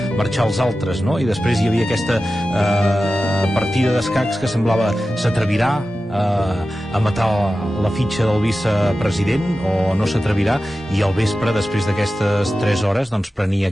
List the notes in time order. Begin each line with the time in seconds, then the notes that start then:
Already playing: B1 B2 G3 D4 D5
0.11 G2 D3 B4
0.32 D3
0.52 D#3 D4
0.72 D3 G3
0.94 G2 G3
1.16 D3
1.36 F2 F3 G#5
1.56 F3 F5
1.77 D3 D4 A#5
1.98 A#3
2.19 F2 F3 G#5
2.40 F3
2.60 G2 D#3 G5
2.81 G3 D#5
3.02 D#3 D#4 A#5
3.23 D3 A#3
3.43 G2 D#3 G5
3.64 G3
3.83 G#2 D#3 D#5
4.04 D#3 C5
4.23 D#4 F5
4.45 G#3 D#5
4.66 A2 F#3 D5
4.87 D#4 C5
4.99 C5
5.09 A#2 F3 D#5
5.31 A#3
5.53 F3 F4 D5
5.73 F3
5.94 A#2
6.17 A#3
6.36 D#2 G3 D#4 G4 A#4
7.60 D#2 C4 F4 G#4 C5
8.43 F3
8.81 D2 A#3 F4 G#4 A#4
10.03 D#2 D#3 A#3 D#4 G4
11.23 G#2 C4 D#4 G#4 C5
12.46 A2 D#3 C4 D#4 F#4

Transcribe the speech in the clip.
marxar els altres, no? I després hi havia aquesta eh, partida d'escacs que semblava s'atrevirà eh, a matar la fitxa del vicepresident o no s'atrevirà i al vespre, després d'aquestes 3 hores doncs prenia